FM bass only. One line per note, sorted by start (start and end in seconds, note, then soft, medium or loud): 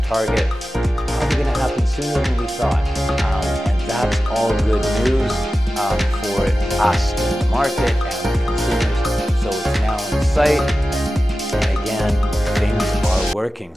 0.28 0.37 A#1 medium
0.75 1.06 A#1 loud
1.08 1.19 A#1 loud
1.21 1.29 A#1 loud
1.31 1.53 A#1 loud
1.55 1.68 A#1 medium
2.15 2.25 C#2 loud
2.62 2.94 C#2 loud
2.96 3.06 C#2 medium
3.09 3.17 C#2 loud
3.19 3.40 C#2 loud
3.42 3.55 C#2 loud
4.03 4.12 G#1 loud
4.50 4.81 G#1 loud
4.83 5.17 G#1 loud
5.20 5.28 G#2 medium
5.30 5.43 F1 medium
5.90 6.00 F1 loud
6.37 6.69 F1 loud
6.71 6.81 F1 medium
6.84 6.92 F2 loud
6.94 7.15 F1 loud
7.17 7.30 A#1 medium
7.78 7.87 A#1 loud
8.24 8.56 A#1 loud
8.58 8.69 A#1 loud
8.71 8.79 A#1 loud
8.81 9.03 A#1 loud
9.05 9.18 A#1 loud
9.65 9.75 C#2 loud
10.12 10.44 C#2 loud
10.46 10.56 C#2 loud
10.59 10.67 C#2 loud
10.69 10.90 C#2 loud
10.92 11.05 C#2 loud
11.53 11.63 G#1 loud
12.00 12.31 G#1 loud
12.33 12.44 G#1 loud
12.46 12.54 G#1 medium
12.56 12.78 G#2 loud
12.80 13.01 G#1 loud
13.03 13.33 F1 loud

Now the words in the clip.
target, it's probably going to happen sooner than we thought. Um, and that's all good news um, for us in the market and the consumers. So it's now in sight. And again, things are working.